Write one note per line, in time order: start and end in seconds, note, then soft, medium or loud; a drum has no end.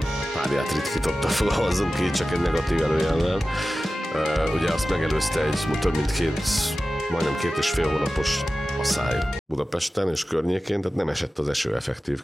0.01 0.20 C#2 loud
0.01 0.65 C#3 medium
0.01 1.30 C4 medium
0.01 0.44 F4 medium
0.01 0.23 G#4 medium
0.01 0.37 A#4 medium
0.01 0.23 C#5 medium
0.01 kick loud
0.01 crash loud
0.22 0.44 G#4 medium
0.22 0.87 G#4 medium
0.22 ride medium
0.36 0.47 G#4 medium
0.44 0.65 F4 medium
0.44 1.49 F4 medium
0.44 0.79 C5 medium
0.44 snare loud
0.44 ride medium
0.65 1.68 F3 medium
0.65 0.86 G4 medium
0.65 ride medium
0.78 0.90 C#5 medium
0.78 snare soft
0.87 1.08 G#4 medium
0.87 3.23 G#4 medium
0.87 1.72 A#4 medium
0.87 ride medium
0.98 1.35 C#2 medium
0.98 kick medium
1.07 1.28 C#5 medium
1.07 ride medium
1.28 1.69 G#2 medium
1.28 1.72 C4 medium
1.28 1.49 C5 medium
1.28 snare medium
1.28 ride medium
1.40 1.49 C#2 medium
1.40 kick medium
1.50 1.69 C#2 medium
1.50 1.69 F4 medium
1.50 1.71 C#5 medium
1.50 kick medium
1.50 ride medium
1.71 1.90 C#2 medium
1.71 2.35 C#3 medium
1.71 3.42 C4 medium
1.71 1.92 F4 medium
1.71 1.92 G#4 medium
1.71 2.07 G#4 medium
1.71 kick loud
1.71 ride loud
1.92 2.30 C#2 medium
1.92 2.14 F4 medium
1.92 2.14 C5 medium
1.92 ride medium
2.05 2.15 G4 medium
2.14 2.56 F4 medium
2.14 3.17 G#4 medium
2.14 2.34 D#5 medium
2.14 snare loud
2.14 ride medium
2.34 2.44 C#2 medium
2.34 3.38 F3 medium
2.34 2.55 F5 medium
2.34 ride medium
2.46 2.64 C2 medium
2.46 kick medium
2.55 3.39 F4 medium
2.55 2.77 A#4 medium
2.55 ride medium
2.67 3.04 C#2 medium
2.67 kick medium
2.77 2.97 G#4 medium
2.77 ride medium
2.98 3.19 C3 medium
2.98 3.19 C#5 medium
2.98 snare medium
2.98 ride medium
3.09 3.18 C#3 medium
3.09 kick medium
3.19 3.38 G#1 medium
3.19 3.41 A#2 medium
3.19 3.41 A#4 medium
3.19 kick medium
3.19 ride medium
3.41 3.59 G#1 medium
3.41 4.68 G#2 medium
3.41 4.69 C4 medium
3.41 3.85 D#4 medium
3.41 3.63 G4 medium
3.41 3.61 C5 medium
3.41 3.77 C5 loud
3.41 kick loud
3.41 ride medium
3.53 snare soft
3.61 4.27 G4 medium
3.61 3.82 G#4 medium
3.61 ride medium
3.75 3.87 A#4 medium
3.82 4.89 D#4 medium
3.82 4.03 F4 medium
3.82 4.17 C5 loud
3.82 snare loud
3.82 ride medium
4.03 5.72 D#3 medium
4.03 4.25 G4 medium
4.03 ride medium
4.16 4.26 D#5 medium
4.25 5.08 G4 medium
4.25 4.46 G#4 medium
4.25 4.46 F5 loud
4.25 ride medium
4.36 4.73 G#1 medium
4.36 kick medium
4.46 4.67 C#5 medium
4.46 4.71 D#5 medium
4.46 ride medium
4.68 5.10 D#2 medium
4.68 4.89 C4 medium
4.68 4.89 C5 medium
4.68 4.99 C5 loud
4.68 snare loud
4.68 ride medium
4.78 4.87 G#1 loud
4.78 kick medium
4.89 5.07 G#1 loud
4.89 5.01 C4 medium
4.89 5.10 C#5 medium
4.89 kick medium
4.89 ride medium
5.00 5.11 D#4 medium
5.00 5.12 C#5 medium
5.09 6.38 G#2 medium
5.09 6.36 C4 medium
5.09 5.31 G#4 medium
5.09 5.44 C5 loud
5.09 kick loud
5.09 ride loud
5.14 5.52 D#4 medium
5.14 5.32 G4 medium
5.30 5.68 G#1 medium
5.30 5.94 G4 medium
5.30 5.52 C5 medium
5.30 ride medium
5.42 5.52 G#4 medium
5.52 6.56 D#4 medium
5.52 5.92 G4 medium
5.52 5.73 D#5 medium
5.52 snare loud
5.52 ride loud
5.73 5.82 G#1 medium
5.73 6.79 D#3 medium
5.73 5.95 F5 medium
5.73 ride medium
5.84 6.03 G1 medium
5.84 kick medium
5.95 6.77 G4 medium
5.95 6.16 A#4 medium
5.95 ride loud
6.05 6.42 G#1 medium
6.05 kick medium
6.16 6.37 G#4 medium
6.16 ride medium
6.36 6.79 D#2 medium
6.36 6.79 C4 medium
6.36 6.57 C5 medium
6.36 snare loud
6.36 ride medium
6.47 6.56 G#2 medium
6.47 kick medium
6.57 6.76 D#2 medium
6.57 6.76 D#4 medium
6.57 6.79 G#4 medium
6.57 kick medium
6.57 ride medium
6.78 6.97 C#2 medium
6.78 7.42 C#3 medium
6.78 8.05 G#3 medium
6.78 7.20 F4 medium
6.78 6.99 G#4 medium
6.78 7.13 C5 loud
6.78 7.00 C#5 medium
6.78 kick loud
6.78 ride medium
6.99 7.20 G#4 medium
6.99 7.63 G#4 medium
6.99 ride medium
7.11 7.23 A#4 medium
7.20 7.42 F4 medium
7.20 8.27 F4 medium
7.20 7.54 C5 medium
7.20 snare loud
7.20 ride medium
7.40 8.45 F3 medium
7.40 7.64 G4 medium
7.40 ride medium
7.53 7.64 D#5 loud
7.63 8.45 G#4 medium
7.63 7.85 G#4 medium
7.63 7.86 F5 medium
7.63 ride medium
7.74 8.11 C#2 medium
7.74 kick medium
7.84 8.06 C#5 medium
7.84 8.07 D#5 loud
7.84 ride medium
8.05 8.45 G#2 medium
8.05 8.48 G#3 medium
8.05 8.26 C5 medium
8.05 8.38 C#5 loud
8.05 snare medium
8.05 ride medium
8.16 8.25 C#2 medium
8.16 kick medium
8.26 8.45 C#2 medium
8.26 8.46 F4 medium
8.26 8.48 C#5 medium
8.26 kick medium
8.26 ride medium
8.37 8.49 C5 medium
8.47 8.66 C#2 medium
8.47 9.12 C#3 medium
8.47 9.39 G#3 medium
8.47 8.91 F4 medium
8.47 8.69 G#4 medium
8.47 8.79 C#5 loud
8.47 kick loud
8.47 ride medium
8.51 8.70 G#4 medium
8.69 9.06 C#2 loud
8.69 9.33 G#4 medium
8.69 8.90 C5 medium
8.69 ride medium
8.79 8.92 C#5 medium
8.90 9.39 F4 medium
8.90 9.11 D#5 medium
8.90 9.33 F5 loud
8.90 snare loud
8.90 ride medium
9.11 9.21 C#2 medium
9.11 9.39 F3 medium
9.11 9.32 F5 medium
9.11 ride medium
9.22 9.39 C2 medium
9.22 kick medium
9.33 9.39 G#4 medium
9.33 9.39 A#4 medium
9.33 ride loud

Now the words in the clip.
párját ritkította, fogalmazunk ki, csak egy negatív előjellel. Ugye azt megelőzte egy több mint két, majdnem két és fél hónapos asszály Budapesten és környékén, tehát nem esett az eső effektív